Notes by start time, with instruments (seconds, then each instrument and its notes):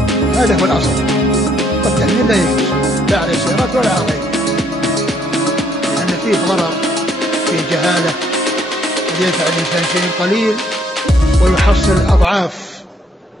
Already playing: ambient pad F#3 G#3 C4 D#5, synth texture D#5 D#6, riser
0.08 supersaw synth C4 G#4, synth pluck C4, snare, closed hi-hat
0.21 detuned saw bass C#2, grand piano C#3 C4 F#4 G#4, synth pluck D#4, high conga
0.33 detuned saw bass C#2, synth pluck F#4, open hi-hat
0.47 detuned saw bass C#2, synth pluck G#4, closed hi-hat
0.58 synth pluck C4, snare, closed hi-hat
0.72 detuned saw bass C#2, grand piano C#3 C4 F#4 G#4, synth pluck D#4
0.83 detuned saw bass C#2, supersaw synth C4 G#4, synth pluck F#4, mid tom, open hi-hat, high conga
0.96 detuned saw bass C#2, synth pluck G#4, closed hi-hat
1.08 grand piano C#3 C4 F#4 G#4, synth pluck C4, snare, closed hi-hat
1.22 detuned saw bass C#2, synth pluck D#4
1.33 detuned saw bass C#2, synth pluck F#4, open hi-hat
1.47 detuned saw bass C#2, grand piano C#3 C4 F#4 G#4, synth pluck G#4, closed hi-hat, high conga, high woodblock
1.58 synth pluck C4, supersaw synth G#4 C5, snare, closed hi-hat
1.72 detuned saw bass C#2, synth pluck D#4
1.83 detuned saw bass C#2, grand piano C#3 C4 F#4 C5, synth pluck F#4, open hi-hat
1.97 detuned saw bass C#2, synth pluck G#4, closed hi-hat, mid tom, high woodblock
2.08 synth pluck C4, snare, closed hi-hat
2.22 detuned saw bass C#2, grand piano C#3 C4 F#4 G#4, synth pluck D#4, high conga
2.33 detuned saw bass C#2, supersaw synth G#4 C5, synth pluck C5, open hi-hat
2.46 detuned saw bass C#2, synth pluck F#5, open hi-hat
2.58 synth pluck F#4, snare, closed hi-hat
2.72 detuned saw bass C#2, grand piano C#3 C4 F#4 G#4, synth pluck G#4
2.83 detuned saw bass C#2, synth pluck D#5, open hi-hat, high conga
2.97 detuned saw bass C#2, synth pluck D#4, closed hi-hat
3.08 grand piano C#3 E4 C#5 D#5, ambient pad C#3 E3, synth pluck C#4, supersaw synth E4 C#5, kick, snare, closed hi-hat, tambourine
3.22 detuned saw bass C#2, synth pluck D#4, tambourine
3.33 detuned saw bass G#1, synth pluck E4, snare, open hi-hat
3.47 detuned saw bass C#2, grand piano C#3 D#4 E4 C#5, synth pluck G#4, closed hi-hat, tambourine, high conga, high woodblock
3.58 synth pluck C#4, kick, snare, closed hi-hat, tambourine
3.72 detuned saw bass C#2, synth pluck D#4, tambourine
3.83 detuned saw bass C#2, grand piano C#3 D#4 E4 D#5, synth pluck E4, snare, open hi-hat
3.97 detuned saw bass C#2, synth pluck G#4, closed hi-hat, mid tom, tambourine, high woodblock
4.08 grand piano C#3 E4 C#5 D#5, synth pluck C#4, supersaw synth E4 C#5, kick, snare, closed hi-hat, tambourine
4.22 detuned saw bass C#2, synth pluck D#4, tambourine, high conga
4.33 detuned saw bass C#2, synth pluck E4, snare, open hi-hat
4.47 detuned saw bass C#2, grand piano C#3 D#4 E4 C#5, synth pluck G#4, closed hi-hat, tambourine
4.58 synth pluck C#4, kick, snare, closed hi-hat, tambourine
4.72 detuned saw bass C#2, synth pluck D#4, tambourine
4.83 detuned saw bass C#2, grand piano C#3 D#4 E4 D#5, synth pluck E4, snare, mid tom, open hi-hat, high conga
4.97 detuned saw bass C#2, synth pluck G#4, closed hi-hat, tambourine
5.08 grand piano C#3 E4 C#5 D#5, ambient pad C#4, synth pluck C#4, supersaw synth E4 C#5, kick, snare, closed hi-hat, tambourine
5.22 detuned saw bass C#2, synth pluck D#4, tambourine
5.33 detuned saw bass G#1, synth pluck E4, snare, open hi-hat
5.47 detuned saw bass C#2, grand piano C#3 D#4 E4 C#5, synth pluck G#4, closed hi-hat, tambourine, high conga, high woodblock
5.58 synth pluck C#4, kick, snare, closed hi-hat, tambourine
5.71 detuned saw bass C#2, synth pluck D#4, tambourine
5.83 detuned saw bass C#2, grand piano C#3 D#4 E4 D#5, synth pluck E4, snare, open hi-hat
5.96 detuned saw bass C#2, synth pluck G#4, closed hi-hat, mid tom, tambourine, high woodblock
6.08 grand piano C#3 E4 C#5 D#5, synth pluck C#4, supersaw synth E4 C#5, kick, snare, closed hi-hat, tambourine
6.21 detuned saw bass C#2, synth pluck D#4, tambourine, high conga
6.33 detuned saw bass C#2, synth pluck E4, snare, open hi-hat
6.47 detuned saw bass C#2, grand piano C#3 D#4 E4 C#5, synth pluck G#4, kick, tambourine
6.58 synth pluck C#4, kick, snare, closed hi-hat, tambourine
6.72 detuned saw bass C#2, synth pluck D#4, tambourine
6.83 detuned saw bass C#2, grand piano C#3 D#4 E4 D#5, synth pluck E4, snare, open hi-hat, high conga
6.97 detuned saw bass C#2, synth pluck G#4, closed hi-hat, tambourine
7.08 ambient pad C3 F#3 G#3 D#4, grand piano C3 D#4 C5, synth pluck C4, supersaw synth D#4 C5, kick, snare, closed hi-hat, tambourine
7.22 detuned saw bass C#2, synth pluck D#4, snare, tambourine
7.33 detuned saw bass C#2, synth pluck D#4, snare, open hi-hat
7.47 detuned saw bass C#2, grand piano C3 D#4 C5, synth pluck G#4, snare, closed hi-hat, tambourine, high conga, high woodblock
7.58 grand piano C3 D#4 C5, synth pluck C4, supersaw synth D#4 C5, kick, snare, closed hi-hat, tambourine
7.72 detuned saw bass C#2, synth pluck D#4, snare, tambourine
7.83 detuned saw bass C#2, synth pluck D#4, snare, open hi-hat
7.97 detuned saw bass C#2, grand piano C3 D#4 C5, synth pluck G#4, snare, closed hi-hat, mid tom, tambourine, high woodblock
8.08 grand piano C3 D#4 C5, synth pluck C4, supersaw synth D#4 C5, kick, snare, closed hi-hat, tambourine
8.22 detuned saw bass C#2, synth pluck D#4, snare, tambourine, high conga
8.33 detuned saw bass C#2, synth pluck D#4, snare, open hi-hat
8.46 detuned saw bass C#2, grand piano C3 D#4 C5, synth pluck G#4, snare, closed hi-hat, tambourine
8.58 grand piano C3 D#4 C5, synth pluck C4, supersaw synth D#4 C5, kick, snare, closed hi-hat, tambourine
8.72 detuned saw bass C#2, synth pluck D#4, snare, tambourine
8.83 detuned saw bass C#2, synth pluck D#4, snare, mid tom, open hi-hat, high conga
8.96 detuned saw bass C#2, grand piano C3 D#4 C5, synth pluck G#4, snare, closed hi-hat, tambourine
9.08 grand piano C3 D#4 C5, synth pluck C4, supersaw synth D#4 C5, kick, snare, closed hi-hat, tambourine
9.15 snare
9.22 detuned saw bass C#2, synth pluck D#4, snare, tambourine
9.28 snare
9.33 detuned saw bass C#2, grand piano C3 D#4 C5, synth pluck C4, supersaw synth D#4 C5, snare, open hi-hat
9.40 snare
9.47 detuned saw bass C#2, synth pluck D#4, snare, closed hi-hat, tambourine, high conga, high woodblock
9.53 snare
9.58 grand piano C3 D#4 C5, synth pluck C4, supersaw synth D#4 C5, kick, snare, closed hi-hat, tambourine
9.65 snare
9.72 detuned saw bass C#2, synth pluck D#4, snare, tambourine
9.77 snare
9.83 detuned saw bass C#2, grand piano C3 D#4 C5, synth pluck C4, supersaw synth D#4 C5, snare, open hi-hat
9.90 snare
9.97 detuned saw bass C#2, synth pluck D#4, snare, closed hi-hat, mid tom, tambourine, high woodblock
10.03 snare
10.09 supersaw synth D#4 C5
10.33 supersaw synth D#4 C5
10.58 supersaw synth D#4 C5, snare
10.72 snare
10.84 supersaw synth D#4 C5
10.97 snare
11.08 ambient pad C#3 E3 G#3 D#5, grand piano C#3 E4 C#5 D#5, synth pluck C#4 C#5, supersaw synth E4 C#5, kick, closed hi-hat, crash, tambourine, sub drop
11.22 detuned saw bass C#2, synth pluck D#4 D#5, closed hi-hat
11.33 detuned saw bass G#1, synth pluck E4 E5, kick, open hi-hat, tambourine
11.47 detuned saw bass C#2, grand piano C#3 D#4 E4 C#5, synth pluck G#4 G#5, cross-stick, closed hi-hat, tambourine, high woodblock
11.58 synth pluck C#5 C#6, kick, clap, closed hi-hat, tambourine
11.72 detuned saw bass C#2, synth pluck C#4 C#5, closed hi-hat, high conga
11.83 detuned saw bass C#2, grand piano C#3 D#4 E4 D#5, synth pluck D#4 D#5, open hi-hat, tambourine
11.97 detuned saw bass C#2, synth pluck E4 E5, closed hi-hat, mid tom, tambourine, high woodblock
12.08 supersaw synth E4 G#4, synth pluck G#4 G#5, kick, closed hi-hat, tambourine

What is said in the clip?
هذا هو الأصل. والتأمين لا يجوز لا على السيارات ولا على غيرها. لأن فيه غرر فيه جهالة. قد يدفع الإنسان شيء قليل ويحصل أضعاف